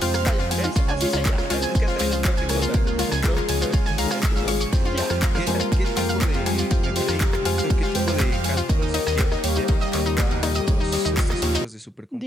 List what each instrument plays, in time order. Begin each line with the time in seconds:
Already playing: analog synth pad C3 G3 G#3 D#4 G4
0.01 analog synth bass F2, synth stab G#3 F4 C5 G5, synth pluck F4, soft synth lead C5, open hi-hat
0.13 synth pluck F5, cross-stick, snare, shekere
0.26 synth stab G#3 F4 C5 G5, kick, snare, clap, ride, shekere
0.38 analog synth bass F2, synth pluck F4, snare, shekere
0.51 synth stab G#3 F4 C5 G#5, open hi-hat, ride
0.63 synth pluck F4, shekere
0.76 analog synth bass C#2, analog synth pad C#3 F3 F4 G#4, synth stab G#3 F4 C#5 F5, synth pluck F4, soft synth lead C#5, kick, ride, shekere
0.88 synth pluck G#5, ride, shekere
1.00 synth stab G#3 F4 C#5 F5, snare, open hi-hat, ride
1.13 analog synth bass C#2, synth pluck F4, cross-stick, snare, shekere
1.25 synth stab G#3 F4 C#5 A#5, kick, snare, clap, ride, shekere
1.38 synth pluck F4, cross-stick, snare, shekere
1.50 analog synth bass C#2, synth stab G#3 F4 C#5 G#5, synth pluck F4, soft synth lead C5, open hi-hat, ride
1.62 synth pluck G#5, shekere
1.75 analog synth bass G#1, synth stab G#3 F4 C#5 G#5, kick, ride, shekere
1.87 synth pluck F4, snare, shekere
1.99 analog synth bass C#2, synth stab G#3 F4 C#5 F5, clap, open hi-hat, ride
2.12 synth pluck F4, shekere
2.24 synth stab G#3 F4 C#5 F5, synth pluck F4, kick, snare, clap, ride, shekere
2.37 analog synth bass C#2, synth pluck G#5, ride, shekere
2.49 synth stab G#3 F4 C#5 G#5, soft synth lead A#4, cross-stick, open hi-hat, ride
2.61 synth pluck F4, ride, shekere
2.74 analog synth bass C#2, synth stab G#3 F4 C#5 F5, analog synth pad D#4, kick, ride, shekere
2.87 synth pluck F4, shekere
2.99 synth stab G#3 F4 C#5 F5, synth pluck F4, snare, open hi-hat, ride
3.12 analog synth bass C#2, synth pluck G#5, cross-stick, snare, shekere
3.24 synth stab G#3 F4 C#5 A#5, soft synth lead G#4, kick, snare, clap, ride, shekere
3.36 synth pluck F4, cross-stick, clap, shekere
3.49 analog synth bass C#2, synth stab G#3 F4 C#5 G#5, open hi-hat, ride
3.61 synth pluck F4, shekere
3.73 analog synth bass G#1, synth stab G#3 F4 C#5 G#5, synth pluck F4, kick, ride, shekere
3.85 synth pluck G#5, snare, shekere
3.98 analog synth bass C#2, synth stab G#3 F4 C#5 A#5, soft synth lead G#4, synth pluck F5, open hi-hat
4.11 synth pluck F4, cross-stick, snare, shekere
4.23 synth pluck E6, kick, snare, clap, ride, shekere
4.36 analog synth bass G#1, synth stab G#3 F4 C#5 F5, synth pluck E6, snare, shekere
4.48 synth stab G#3 F4 C#5 F5, synth pluck C#6, open hi-hat, ride
4.60 synth pluck C#6, shekere
4.73 analog synth bass F2, analog synth pad C3 G3 G#3 F4 G4, synth stab G#3 F4 C5 G5, soft synth lead C5, kick, ride, shekere
4.85 synth pluck F4, ride, shekere
4.97 synth stab G#3 F4 C5 G5, snare, open hi-hat, ride
5.10 analog synth bass F2, synth pluck F4, cross-stick, snare, shekere
5.22 synth stab G#3 F4 C5 A#5, synth pluck F4, kick, snare, clap, ride, shekere
5.34 synth pluck F5, cross-stick, snare, shekere
5.46 analog synth bass F2, synth stab G#3 F4 C5 G#5, soft synth lead A#4, open hi-hat, ride
5.60 synth pluck F4, shekere
5.72 analog synth bass D#2, synth stab G#3 F4 C5 G#5, kick, ride, shekere
5.84 synth pluck F4, snare, shekere
5.96 analog synth bass F2, synth stab G#3 F4 C5 G5, synth pluck F4, clap, open hi-hat, ride
6.09 synth pluck F5, shekere
6.21 synth stab G#3 F4 C5 G5, kick, snare, clap, ride, shekere
6.33 analog synth bass F2, synth pluck F4, ride, shekere
6.46 synth stab G#3 F4 C5 G#5, soft synth lead G4, cross-stick, open hi-hat, ride
6.58 synth pluck F4, ride, shekere
6.71 analog synth bass F2, synth stab G#3 F4 C5 G5, synth pluck F4, kick, ride, shekere
6.83 synth pluck F5, shekere
6.95 synth stab G#3 F4 C5 G5, snare, open hi-hat, ride
7.08 analog synth bass F2, synth pluck F4, cross-stick, snare, shekere
7.20 synth stab G#3 F4 C5 A#5, soft synth lead G4, kick, snare, clap, ride, shekere
7.33 synth pluck F4, cross-stick, clap, shekere
7.45 analog synth bass F2, synth stab G#3 F4 C5 G#5, synth pluck F4, open hi-hat, ride
7.58 synth pluck F5, shekere
7.70 analog synth bass D#2, synth stab G#3 F4 C5 G#5, kick, ride, shekere
7.83 synth pluck F4, snare, shekere
7.95 analog synth bass F2, synth stab G#3 F4 C5 G5, soft synth lead C5, open hi-hat
8.07 synth pluck F4, cross-stick, snare, shekere
8.19 synth stab G#3 F4 C5 G5, synth pluck F4, kick, snare, clap, ride, shekere
8.32 analog synth bass F2, synth pluck F5, snare, shekere
8.44 synth stab G#3 F4 C5 G#5, open hi-hat, ride
8.57 synth pluck F4, shekere
8.69 analog synth bass D#2, analog synth pad C#3 G3 A#3 D#4, synth stab A#3 G4 C#5 D#5, soft synth lead A#4, kick, ride, shekere
8.82 synth pluck D#4, ride, shekere
8.94 synth stab A#3 G4 C#5 D#5, synth pluck D#4, snare, open hi-hat, ride
9.07 analog synth bass D#2, synth pluck D#5, cross-stick, snare, shekere
9.18 synth stab A#3 G4 C#5 G5, kick, snare, clap, ride, shekere
9.31 synth pluck D#4, cross-stick, snare, shekere
9.43 analog synth bass D#2, synth stab A#3 G4 C#5 F5, soft synth lead G4, open hi-hat, ride
9.55 synth pluck D#4, shekere
9.68 analog synth bass C#2, synth stab A#3 G4 C#5 F5, synth pluck D#4, kick, ride, shekere
9.80 synth pluck D#5, snare, shekere
9.93 analog synth bass D#2, synth stab A#3 G4 C#5 D#5, clap, open hi-hat, ride
10.06 synth pluck D#4, shekere
10.18 synth stab A#3 G4 C#5 D#5, kick, snare, clap, ride, shekere
10.31 analog synth bass D#2, synth pluck D#4, ride, shekere
10.43 synth stab A#3 G4 C#5 F5, synth pluck D#4, soft synth lead G4, cross-stick, open hi-hat, ride
10.55 synth pluck D#5, ride, shekere
10.68 analog synth bass D#2, synth stab A#3 G4 C#5 D#5, kick, ride, shekere
10.80 synth pluck D#4, shekere
10.92 synth stab A#3 G4 C#5 D#5, snare, open hi-hat, ride
11.05 analog synth bass D#2, synth pluck D#4, shekere
11.17 synth stab A#3 G4 C#5 G5, synth pluck D#4, soft synth lead F4, kick, snare, clap, ride, shekere
11.30 synth pluck D#5, cross-stick, clap, shekere
11.42 analog synth bass D#2, synth stab A#3 G4 C#5 F5, snare, open hi-hat, ride
11.55 synth pluck D#4, snare, ride, shekere